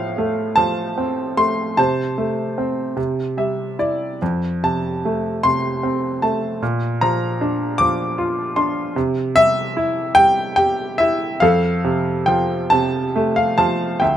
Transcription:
grand piano
Already playing: A2 F3 F5
0.18 A3
0.56 F3 A5
0.98 C4
1.37 A3 C6
1.77 C3 C5 A5
2.18 A3
2.58 C4
2.97 C3
3.37 G3 E5
3.79 E4 D5
4.22 F2
4.63 C3 A5
5.05 A3
5.43 C3 C6
5.83 C4
6.22 A3 A5
6.62 A#2
7.01 F3 A#5
7.41 D4
7.78 F3 D6
8.18 F4
8.56 D4 C6
8.96 C3
9.36 G3 E5
9.77 E4
10.15 G3 G5
10.56 G4 G5
10.98 E4 E5
11.40 F2 A4 F5
11.84 C3
12.26 F3 G5
12.70 C3 A5
13.16 A3
13.36 F5
13.58 F3 A5
14.00 D2 E5 G5

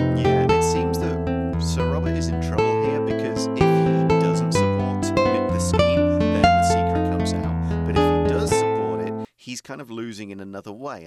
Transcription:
nylon-string guitar
Already playing: F2 C3 A3 B4
0.00 D#4
0.25 A3 G4
0.49 E2 A4
0.76 C4
1.01 E4
1.27 C4
1.53 E2
1.80 B4
2.06 E4
2.32 B3
2.58 A2 A4
2.85 C4
3.10 E4
3.36 C4
3.61 E3 G4
3.86 C4
4.10 E4 A4
4.34 C4
4.55 G2 B4
4.80 B3
5.03 E4
5.17 C5
5.26 B3
5.49 F2
5.74 A4
5.79 D5
5.97 D4
6.21 A3
6.43 F2 F5
6.70 A4
6.95 D#4
7.20 A3
7.44 E2
7.71 G#3
7.96 D4 G#4
8.25 G#3
8.48 A2 A3 C4
8.52 A4

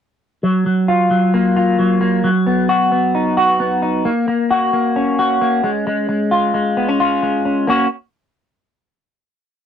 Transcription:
clean electric guitar
0.43 F#3
0.66 F#3
0.88 F4
1.11 F#3
1.34 A#3
1.56 F4
1.79 F#3
2.01 A#3
2.24 F#3
2.46 B3
2.69 F#4
2.92 B3
3.15 D#4
3.37 F#4
3.60 B3
3.82 D#4
4.05 A#3
4.28 A#3
4.51 F#4
4.73 A#3
4.96 C#4
5.19 F#4
5.41 A#3
5.64 G#3
5.87 G#3
6.09 G#3
6.31 F4
6.54 G#3
6.77 B3
6.89 C#4
7.00 F4
7.23 G#3
7.45 C#4
7.67 A#3 C#4 F#4

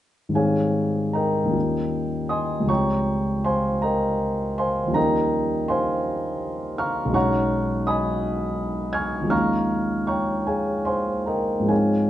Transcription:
grand piano
0.29 G#2 D#3 G3 C4
0.35 D#4 G#4 C#5 F5 G#5
1.13 A#4 D#5 G5 A#5
1.43 D#2 D#3
1.48 G3 C#4 F4
2.29 D#5 G#5 C6 D#6
2.60 C#2 F3
2.64 G3 C4
2.68 F4 C#5 G5 A#5 C#6
3.44 C5 F5 G#5 C6
3.82 A#4 D#5 G5 A#5
4.58 C5 F5 G#5 C6
4.86 D#2 F3
4.90 G3 C#4
4.94 D#4 A#4 D#5 G5 A#5
5.68 C5 F5 G#5 C6
6.78 F5 A#5 C#6 F6
7.05 B1 F#3 G#3
7.12 C#4 D#4 C#5 F#5 A#5 C#6
7.87 D#5 G#5 B5 D#6
8.93 G#5 C#6 F6 G#6
9.21 D#2 F3
9.26 G#3 C#4
9.30 D#4 F5 A#5 C#6 F6
10.07 C#5 G5 A#5 C#6
10.47 G#4 C#5 F5 G#5
10.85 C5 F5 G#5 C6
11.26 A#4 D#5 G5 A#5
11.60 G#2 F3
11.64 G#3 C4 D#4
11.68 G#4 C#5 F5 G#5

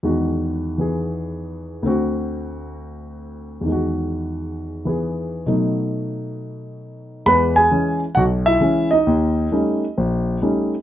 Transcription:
grand piano
0.03 E2 D#3 G#3 F#4
0.78 E3 B3 G#4
1.83 D2 D3 C4
1.88 F#4
3.61 E2 D#3
3.68 G#3 F#4
4.85 E3 B3 G#4
5.46 B2 F#3 A3 D#4
7.26 E2 G#3 B4 B5
7.56 G#4 G#5
7.71 E3 G#3 C#4
8.15 B1 F#4 F#5
8.46 E4 E5
8.61 E3 G#3 C#4
8.91 D#4 D#5
9.07 D#2
9.52 G3 A3 C#4 D#4
9.98 A#1
10.42 G3 A3 C#4 D#4

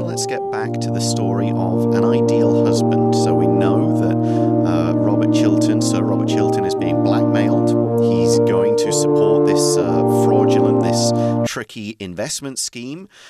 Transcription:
french horn
Already playing: A#2
0.09 G4
0.62 A#2 D4 F4
1.72 A#3 A#4
2.27 D4
2.77 A#3 D#4 G4
3.28 D4
3.78 D#4 F4
4.28 D4
4.78 D#4
5.79 C4
6.28 D#4 G4
6.78 A#2 D4 F4
7.85 A#3 D4 A#4
8.37 D4
8.85 D3 F4 A4
9.83 A#2 A#3 G4
10.33 C4
10.81 D4 F4

